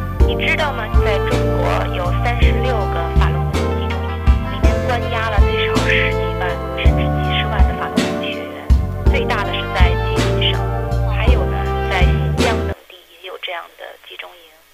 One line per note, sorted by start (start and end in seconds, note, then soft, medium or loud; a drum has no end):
0.00 0.17 F#1 medium
0.00 0.23 A3 medium
0.00 0.23 C4 soft
0.00 0.20 D4 medium
0.00 0.20 F4 soft
0.00 0.22 F#4 medium
0.00 0.22 A4 medium
0.00 0.18 C5 soft
0.00 0.18 F#5 soft
0.00 0.18 A5 soft
0.00 2.38 D6 medium
0.19 0.90 G1 medium
0.19 1.27 G2 medium
0.19 1.02 G3 medium
0.19 4.59 A#3 medium
0.19 1.02 A#3 medium
0.19 1.02 D4 medium
0.19 1.02 F4 medium
0.19 1.02 A#4 medium
0.19 2.40 F5 soft
0.19 2.40 G5 soft
0.19 kick medium
0.19 closed hi-hat medium
0.57 0.93 F4 medium
0.57 closed hi-hat soft
0.94 1.28 A1 medium
0.94 1.31 A4 medium
0.94 kick medium
0.94 closed hi-hat soft
1.30 2.02 A#1 medium
1.30 2.12 G3 soft
1.30 2.13 A#3 soft
1.30 2.13 D4 soft
1.30 2.39 D4 medium
1.30 2.13 F4 soft
1.30 2.13 A4 medium
1.30 2.02 A4 medium
1.30 cross-stick medium
1.30 closed hi-hat medium
1.34 2.40 F4 medium
1.67 closed hi-hat soft
2.05 2.39 A#1 medium
2.05 closed hi-hat soft
2.41 3.12 C2 medium
2.41 3.49 C3 soft
2.41 3.23 G3 medium
2.41 3.24 A#3 medium
2.41 3.50 A#3 medium
2.41 3.24 C4 medium
2.41 3.24 E4 medium
2.41 3.50 E4 medium
2.41 3.50 G4 medium
2.41 3.24 A#4 medium
2.41 4.62 E5 soft
2.41 4.62 G5 soft
2.41 4.62 C6 medium
2.41 kick medium
2.41 closed hi-hat medium
2.80 closed hi-hat soft
3.16 3.50 D2 medium
3.16 kick medium
3.16 closed hi-hat soft
3.53 4.23 E2 medium
3.53 4.35 G3 medium
3.53 4.35 A#3 medium
3.53 4.35 C4 medium
3.53 4.35 E4 medium
3.53 3.70 A4 soft
3.53 3.60 A4 soft
3.53 3.71 C5 soft
3.53 cross-stick medium
3.53 closed hi-hat medium
3.60 4.39 A#4 medium
3.71 3.89 A4 medium
3.89 4.07 G4 medium
3.89 4.08 A#4 medium
3.89 closed hi-hat soft
4.08 4.27 E4 soft
4.08 4.25 G4 medium
4.26 4.61 G1 medium
4.26 4.44 E4 medium
4.26 4.44 G4 medium
4.26 kick medium
4.26 closed hi-hat soft
4.45 4.81 C4 soft
4.45 4.81 E4 medium
4.63 5.34 F1 medium
4.63 5.45 A3 medium
4.63 5.45 C4 medium
4.63 5.46 F4 medium
4.63 9.02 A4 soft
4.63 4.70 A#4 medium
4.63 6.83 C5 medium
4.63 5.45 E5 medium
4.63 9.02 C6 medium
4.63 kick medium
4.63 crash medium
4.70 5.49 C5 medium
5.01 5.36 F4 medium
5.01 closed hi-hat soft
5.38 5.72 G1 medium
5.38 5.74 A4 medium
5.38 kick medium
5.38 closed hi-hat soft
5.74 6.49 A1 medium
5.74 6.57 F3 soft
5.74 6.56 A3 medium
5.74 6.57 C4 soft
5.74 6.57 E4 soft
5.74 5.82 B4 soft
5.74 snare medium
5.74 closed hi-hat medium
5.78 6.83 C4 medium
5.78 6.83 E4 medium
5.78 6.46 A4 medium
5.78 6.60 C5 medium
6.11 closed hi-hat soft
6.48 6.83 C2 medium
6.48 6.86 G4 medium
6.48 closed hi-hat soft
6.84 7.59 D2 medium
6.84 7.92 D3 medium
6.84 7.66 A3 medium
6.84 7.66 C4 medium
6.84 8.30 C4 medium
6.84 7.67 D4 medium
6.84 7.67 F#4 medium
6.84 8.34 F#4 medium
6.84 6.92 B4 medium
6.84 11.24 D5 soft
6.84 9.04 F#5 soft
6.84 kick loud
6.84 closed hi-hat medium
6.88 8.30 A3 medium
6.88 7.70 C5 medium
7.23 closed hi-hat soft
7.59 7.96 E2 medium
7.59 kick medium
7.59 closed hi-hat soft
7.96 8.72 F#2 medium
7.96 8.77 A3 medium
7.96 8.77 C4 medium
7.96 8.78 D4 medium
7.96 8.78 F#4 medium
7.96 8.78 C5 medium
7.96 snare medium
7.96 closed hi-hat medium
8.32 closed hi-hat soft
8.69 9.04 F#1 medium
8.69 kick medium
8.69 closed hi-hat medium
9.05 9.76 G1 medium
9.05 10.13 G2 medium
9.05 9.87 G3 medium
9.05 9.88 A#3 medium
9.05 9.88 D4 medium
9.05 9.88 F4 medium
9.05 12.73 G4 medium
9.05 9.13 A4 medium
9.05 11.25 F5 medium
9.05 12.73 G5 medium
9.05 kick medium
9.05 closed hi-hat medium
9.13 9.91 A#4 medium
9.44 9.78 F4 medium
9.44 closed hi-hat soft
9.80 10.14 A1 medium
9.80 10.18 A4 loud
9.80 kick medium
9.80 closed hi-hat soft
10.16 10.87 A#1 medium
10.16 10.98 G3 medium
10.16 10.98 A#3 medium
10.16 10.98 D4 soft
10.16 11.25 D4 medium
10.16 10.98 F4 medium
10.16 11.25 F4 medium
10.16 10.23 A4 soft
10.16 10.88 A4 medium
10.16 snare medium
10.16 clap medium
10.16 closed hi-hat medium
10.24 11.02 G4 medium
10.53 closed hi-hat medium
10.91 11.25 A#1 medium
10.91 closed hi-hat soft
11.26 11.97 C2 medium
11.26 12.34 C3 medium
11.26 12.09 G3 medium
11.26 12.09 A#3 medium
11.26 12.35 A#3 medium
11.26 12.09 C4 medium
11.26 12.09 E4 medium
11.26 12.36 E4 medium
11.26 12.35 G4 loud
11.26 12.09 A#4 medium
11.26 12.73 C5 soft
11.26 12.73 E5 soft
11.26 kick medium
11.26 closed hi-hat medium
11.65 closed hi-hat soft
12.01 12.35 D2 medium
12.01 kick medium
12.01 closed hi-hat soft
12.37 12.73 E2 medium
12.37 12.73 G3 medium
12.37 12.73 A#3 medium
12.37 12.73 C4 medium
12.37 12.73 E4 medium
12.37 12.73 A#4 medium
12.37 snare medium
12.37 clap medium
12.37 closed hi-hat medium
12.41 12.73 A#3 soft
12.41 12.73 E4 soft
12.41 12.73 G4 medium